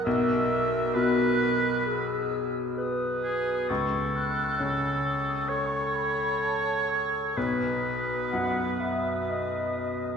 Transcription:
Already playing: clarinet A#4
0.05 grand piano B1, oboe E5, flute section E6
0.95 grand piano B2, oboe B4, flute section F#6
1.87 clarinet G#4, flute section E6
2.78 clarinet B4, flute section D#6
3.24 oboe G#4
3.69 grand piano C#2, oboe A4, flute section C#6
4.15 flute section F#6
4.59 grand piano C#3, clarinet C#5, flute section E6
5.05 flute section D#6
5.49 clarinet A4, oboe C#5, flute section C#6
5.94 flute section B5
6.40 flute section A5
6.88 flute section E6
7.35 grand piano B1, clarinet B4, oboe B4, flute section D#6
8.32 grand piano F#2, clarinet F#5
8.81 clarinet E5
9.30 clarinet D#5
9.77 clarinet D#5

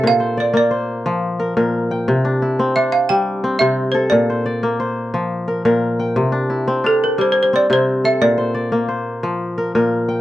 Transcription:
Already playing: kora C4 D4 A4
0.04 kora A#2, balafon F5
0.20 kora C5
0.37 kora D5, balafon D5
0.54 kora A#3, balafon D5
0.71 kora C5
1.06 kora F3
1.40 kora A#4
1.57 kora A#2 A#4
1.91 kora G5
2.08 kora C3
2.25 kora D4
2.42 kora E4
2.59 kora C4
2.76 kora D4, balafon E5
2.92 balafon F5
3.09 kora G3, balafon G5
3.44 kora C4
3.59 kora C3 C4, balafon E5
3.92 kora A4, balafon C5
4.10 kora A#2, balafon D5
4.30 kora C5
4.46 kora D5
4.63 kora A#3
4.80 kora C5
5.14 kora F3
5.48 kora A#4
5.65 kora A#2 A#4
6.00 kora G5
6.16 kora C3
6.32 kora D4
6.50 kora E4
6.68 kora C4
6.84 kora D4, balafon A4
7.04 balafon A#4
7.18 kora G3, balafon C5
7.32 balafon C5
7.43 balafon C5
7.53 kora C4, balafon D5
7.70 kora C3 C4, balafon C5
8.04 kora A4, balafon E5
8.22 kora A#2, balafon D5
8.38 kora C5
8.54 kora D5
8.72 kora A#3
8.89 kora C5
9.23 kora F3
9.58 kora A#4
9.75 kora A#2 A#4
10.09 kora G5

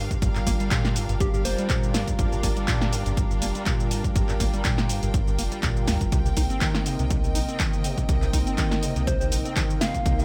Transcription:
Already playing: analog synth pad G3 F4 A#4, string section D4 A#4 F5 G5
0.11 acid bass G2, kick, closed hi-hat, shaker
0.22 sub bass G1, acid bass G2, kick, closed hi-hat, shaker
0.35 acid bass G2, clap, shaker
0.47 sub bass G1, acid bass A#3, kick, open hi-hat, shaker
0.60 acid bass G3, closed hi-hat, shaker
0.71 acid bass A#2, kick, clap, closed hi-hat, shaker
0.85 snare, shaker
0.96 acid bass G2, open hi-hat, shaker
1.09 sub bass G1, acid bass G2, closed hi-hat, shaker
1.20 acid bass G2, soft synth lead G4, kick, closed hi-hat, shaker
1.34 acid bass G2, soft synth lead G4, shaker
1.45 sub bass F1, acid bass A#3, soft synth lead C5, open hi-hat, shaker
1.58 acid bass G3, closed hi-hat, shaker
1.70 acid bass A#2, kick, clap, closed hi-hat, shaker
1.83 shaker
1.94 acid bass G2, snare, open hi-hat, shaker
2.08 acid bass G2, kick, closed hi-hat, shaker
2.19 sub bass G1, acid bass G2, kick, closed hi-hat, shaker
2.32 acid bass G2, shaker
2.43 sub bass G1, acid bass A#3, kick, open hi-hat, shaker
2.57 acid bass G3, closed hi-hat, shaker
2.68 acid bass A#2, kick, clap, closed hi-hat, shaker
2.81 snare, shaker
2.93 acid bass G2, open hi-hat, shaker
3.06 sub bass G1, acid bass G2, closed hi-hat, shaker
3.17 acid bass G2, kick, closed hi-hat, shaker
3.31 acid bass G2, shaker
3.42 sub bass F1, acid bass A#3, open hi-hat, shaker
3.55 acid bass G3, closed hi-hat, shaker
3.66 acid bass A#2, kick, clap, closed hi-hat, shaker
3.80 shaker
3.91 acid bass G2, open hi-hat, shaker
4.04 acid bass G2, kick, closed hi-hat, shaker
4.16 sub bass G1, acid bass G2, kick, closed hi-hat, shaker
4.29 acid bass G2, clap, shaker
4.40 sub bass G1, acid bass A#3, kick, open hi-hat, shaker
4.54 acid bass G3, closed hi-hat, shaker
4.65 acid bass A#2, kick, clap, closed hi-hat, shaker
4.78 snare, shaker
4.89 acid bass G2, open hi-hat, shaker
5.03 sub bass G1, acid bass G2, closed hi-hat, shaker
5.14 acid bass G2, kick, closed hi-hat, shaker
5.27 acid bass G2, shaker
5.39 sub bass F1, acid bass A#3, open hi-hat, shaker
5.52 acid bass G3, closed hi-hat, shaker
5.63 sub bass A#1, acid bass A#2, kick, clap, closed hi-hat, shaker
5.76 shaker
5.87 sub bass D2, acid bass G2, snare, open hi-hat, shaker
6.01 sub bass F1, acid bass G2, kick, closed hi-hat, shaker
6.12 sub bass C2, acid bass C3, analog synth pad C3 A#3 D#4, string section C4, kick, closed hi-hat, shaker
6.25 acid bass C3, shaker
6.37 sub bass C2, acid bass D#4, kick, open hi-hat, shaker
6.50 acid bass C4, closed hi-hat, shaker
6.61 acid bass D#3, kick, clap, closed hi-hat, shaker
6.69 string section D#5
6.75 snare, shaker
6.86 acid bass C3, open hi-hat, shaker
6.99 sub bass C2, acid bass C3, closed hi-hat, shaker
7.10 acid bass C3, kick, closed hi-hat, shaker
7.24 acid bass C3, shaker
7.35 sub bass A#1, acid bass D#4, open hi-hat, shaker
7.48 acid bass C4, closed hi-hat, shaker
7.60 acid bass D#3, kick, clap, closed hi-hat, shaker
7.73 shaker
7.84 acid bass C3, open hi-hat, shaker
7.98 acid bass C3, kick, closed hi-hat, shaker
8.09 sub bass C2, acid bass C3, kick, closed hi-hat, shaker
8.22 acid bass C3, clap, shaker
8.33 sub bass C2, acid bass D#4, kick, open hi-hat, shaker
8.47 acid bass C4, closed hi-hat, shaker
8.58 acid bass D#3, kick, clap, closed hi-hat, shaker
8.71 snare, shaker
8.83 acid bass C3, open hi-hat, shaker
8.96 sub bass C2, acid bass C3, closed hi-hat, shaker
9.07 acid bass C3, soft synth lead C5, kick, closed hi-hat, shaker
9.20 acid bass C3, soft synth lead C5, shaker
9.32 sub bass A#1, acid bass D#4, open hi-hat, shaker
9.45 acid bass C4, closed hi-hat, shaker
9.56 acid bass D#3, kick, clap, closed hi-hat, shaker
9.70 shaker
9.81 acid bass C3, soft synth lead F5, snare, open hi-hat, shaker
9.94 acid bass C3, kick, closed hi-hat, shaker
10.06 sub bass C2, acid bass C3, kick, closed hi-hat, shaker
10.19 acid bass C3, shaker

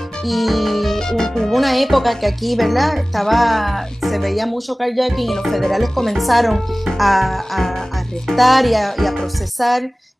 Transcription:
0.12 upright bass F2, trumpet D5, high conga, high timbale, long guiro
0.30 trumpet A#4, high conga
0.48 upright bass D2, upright piano D4 F4 A#4, trumpet D5, bombo low, bombo rim, high conga, high timbale, low timbale, short guiro
0.65 bombo rim, high timbale, short guiro
0.83 upright bass F1, trumpet D#5, bombo low, high conga, high timbale, long guiro
1.01 trumpet F5
1.18 upright bass C2, upright piano C4 F4 A4, trumpet F5, bombo rim, high conga, high timbale, short guiro
1.36 trumpet D#5, high conga, high timbale, short guiro
1.54 upright bass C2, high conga, high timbale, long guiro
1.89 upright bass A1, upright piano C4 F4 A4, bombo low, bombo rim, high conga, high timbale, low timbale, short guiro
2.08 bombo rim, high timbale, short guiro
2.25 upright bass A#1, bombo low, high conga, high timbale, long guiro
2.60 upright bass F2, upright piano D4 F4 A#4, bombo rim, high conga, high timbale, short guiro
2.78 high conga, high timbale, short guiro
2.96 upright bass F2, high conga, high timbale, long guiro
3.15 high conga
3.31 upright bass D2, upright piano D4 F4 A#4, bombo low, bombo rim, high conga, high timbale, low timbale, short guiro
3.50 high timbale, short guiro
3.67 upright bass A#1, bombo low, high conga, high timbale, long guiro
4.02 upright bass F2, upright piano D4 F4 A#4, bombo rim, high conga, high timbale, short guiro
4.20 high timbale, short guiro
5.09 upright bass A#1, nylon-string guitar C5, bombo low, high conga, high timbale, long guiro
5.28 nylon-string guitar D5
5.44 upright piano D4 F4 A#4, nylon-string guitar A#4, bombo rim, high conga, high timbale, short guiro
5.62 nylon-string guitar C5, high timbale, short guiro
5.80 upright bass D2, nylon-string guitar D5, high conga, low conga, high timbale, long guiro
5.98 nylon-string guitar C5
6.15 upright bass F2, upright piano D4 F4 A4, nylon-string guitar A#4, bombo low, bombo rim, high conga, high timbale, short guiro
6.33 high timbale, short guiro
6.51 upright bass F1, nylon-string guitar A4, bombo low, high conga, high timbale, long guiro
6.69 nylon-string guitar A4
6.86 upright piano C4 F4 A4, bombo rim, high conga, high timbale, short guiro
7.04 high timbale, short guiro
7.21 upright bass A1, high conga, low conga, high timbale, long guiro
7.57 upright bass A1, upright piano C4 F4 A4, bombo low, bombo rim, high conga, high timbale, short guiro
7.76 high timbale, short guiro
7.93 upright bass A#1, bombo low, high conga, high timbale, long guiro
8.28 upright piano D4 F4 A#4, bombo rim, high conga, high timbale, short guiro
8.46 high timbale, short guiro
8.63 upright bass D2, high conga, low conga, high timbale, long guiro
8.98 upright bass F2, upright piano D4 F4 A#4, bombo low, bombo rim, high conga, high timbale, low timbale, short guiro
9.16 bombo rim, high timbale, short guiro
9.33 upright bass F1, bombo low, high conga, high timbale, long guiro

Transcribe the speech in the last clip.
y hubo una época que aquí, ¿verdad? Estaba, se veía mucho carjacking y los federales comenzaron a, arrestar y a, procesar